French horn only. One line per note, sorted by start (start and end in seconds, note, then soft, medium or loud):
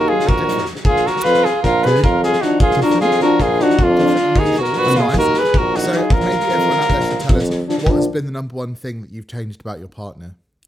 0.11 0.26 D#4 medium
0.47 0.62 D#4 medium
2.43 2.59 D4 medium
2.81 2.97 D4 medium
3.22 3.38 D4 medium
3.61 3.77 D4 medium
4.01 4.15 D4 medium
5.92 6.08 D#4 medium
7.68 7.75 D4 medium
7.87 8.06 D4 medium